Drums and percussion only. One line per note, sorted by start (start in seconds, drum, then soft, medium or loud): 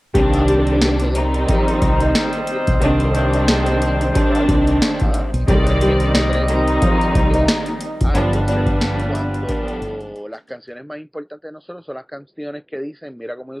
0.15 kick loud
0.15 closed hi-hat medium
0.33 closed hi-hat medium
0.48 closed hi-hat medium
0.67 closed hi-hat soft
0.81 snare loud
0.81 closed hi-hat medium
1.00 closed hi-hat medium
1.15 closed hi-hat medium
1.34 closed hi-hat medium
1.49 kick medium
1.49 closed hi-hat medium
1.68 closed hi-hat medium
1.82 kick loud
1.82 closed hi-hat medium
2.00 closed hi-hat soft
2.15 snare loud
2.15 closed hi-hat loud
2.33 closed hi-hat soft
2.47 closed hi-hat medium
2.67 kick medium
2.67 closed hi-hat medium
2.82 closed hi-hat medium
3.00 closed hi-hat medium
3.15 closed hi-hat medium
3.33 closed hi-hat soft
3.48 snare loud
3.48 closed hi-hat medium
3.66 closed hi-hat medium
3.82 closed hi-hat medium
4.01 closed hi-hat medium
4.15 kick loud
4.15 closed hi-hat medium
4.35 closed hi-hat medium
4.49 kick loud
4.49 closed hi-hat medium
4.67 closed hi-hat soft
4.82 snare loud
4.82 closed hi-hat loud
5.00 kick medium
5.00 closed hi-hat soft
5.14 closed hi-hat medium
5.34 closed hi-hat medium
5.48 kick loud
5.48 closed hi-hat medium
5.67 closed hi-hat medium
5.81 closed hi-hat medium
6.00 closed hi-hat soft
6.15 snare loud
6.15 closed hi-hat medium
6.33 closed hi-hat medium
6.48 closed hi-hat medium
6.68 closed hi-hat medium
6.82 kick medium
6.82 closed hi-hat medium
7.01 closed hi-hat soft
7.15 kick loud
7.15 closed hi-hat medium
7.34 closed hi-hat medium
7.48 snare loud
7.48 closed hi-hat loud
7.66 closed hi-hat soft
7.81 closed hi-hat medium
8.01 kick medium
8.01 closed hi-hat medium
8.15 closed hi-hat medium
8.33 closed hi-hat medium
8.48 closed hi-hat medium
8.66 kick loud
8.66 closed hi-hat medium
8.81 snare loud
8.81 closed hi-hat medium
9.00 closed hi-hat medium
9.15 closed hi-hat medium
9.34 closed hi-hat medium
9.49 kick loud
9.49 closed hi-hat medium
9.68 closed hi-hat soft
9.82 closed hi-hat medium
10.01 closed hi-hat medium
10.16 closed hi-hat loud
10.33 snare medium
10.33 closed hi-hat soft
10.47 snare loud
10.47 closed hi-hat medium
10.68 snare loud
10.68 closed hi-hat medium